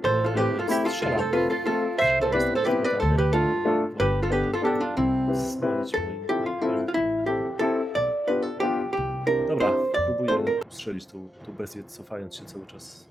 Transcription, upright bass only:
0.04 0.46 A1 loud
1.02 1.45 F1 medium
2.02 2.45 C2 medium
3.02 3.44 D2 loud
4.00 4.42 G1 loud
4.97 5.40 C2 loud
5.97 6.08 F2 medium
6.97 7.40 A1 medium
7.96 8.07 B1 medium
8.97 9.40 C2 medium
9.98 10.09 F2 medium

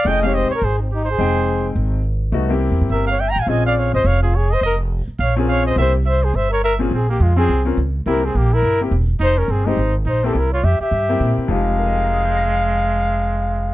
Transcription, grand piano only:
0.04 0.20 A3 medium
0.04 0.21 C#4 soft
0.04 0.21 E4 soft
0.04 0.21 G#4 medium
0.23 0.47 G#3 medium
0.23 0.48 C4 medium
0.23 0.48 D#4 soft
0.23 0.48 G4 medium
1.18 1.98 G#3 medium
1.18 1.98 C4 medium
1.18 1.98 D#4 medium
1.18 1.99 G5 medium
2.32 2.48 A3 medium
2.32 2.48 B3 medium
2.32 2.49 D#4 medium
2.32 2.49 F#4 medium
2.49 3.11 A#3 medium
2.49 3.12 C4 medium
2.49 3.12 E4 medium
2.49 3.12 G4 medium
3.47 4.26 C4 medium
3.47 4.26 C#4 soft
3.47 4.27 F4 soft
3.47 4.27 G#4 medium
5.36 5.74 C4 medium
5.36 5.74 C#4 medium
5.36 5.74 F4 medium
5.36 5.75 G#4 medium
5.77 5.92 A#3 soft
5.77 5.93 C4 soft
5.77 5.93 E4 soft
5.77 5.93 G4 medium
6.79 6.89 A#2 medium
6.79 6.90 C4 medium
6.79 6.90 C#4 medium
6.79 6.90 F4 medium
6.79 6.91 G#4 medium
7.36 7.47 C4 medium
7.36 7.47 C#4 medium
7.36 7.47 F4 medium
7.36 7.48 G#4 medium
7.65 7.76 C4 medium
7.65 7.76 C#4 medium
7.65 7.76 F4 soft
7.65 7.76 A#4 medium
8.06 8.21 A#3 medium
8.06 8.22 C4 medium
8.06 8.22 E4 soft
8.06 8.22 G4 medium
8.81 8.91 A#3 medium
8.81 8.91 C4 soft
8.81 8.91 E4 soft
8.81 8.91 G4 medium
9.66 9.76 G#3 medium
9.66 9.76 C4 medium
9.66 9.77 D#4 medium
9.66 9.77 G4 medium
10.24 10.34 A#3 medium
10.24 10.34 C4 medium
10.24 10.34 E4 medium
10.24 10.35 G4 medium
11.09 11.47 A#3 medium
11.09 11.47 C4 medium
11.09 11.47 E4 medium
11.09 11.48 G4 medium
11.48 13.73 F2 medium
11.48 13.73 F3 medium
11.48 13.73 G#3 medium
11.48 13.73 D#4 medium
11.48 13.73 G4 medium
11.79 13.73 A#4 soft
11.86 13.73 D#5 soft
11.95 13.73 G5 soft
12.04 13.73 A#5 soft
12.13 13.73 D#6 soft
12.25 13.73 G6 soft
12.37 13.73 A#6 soft

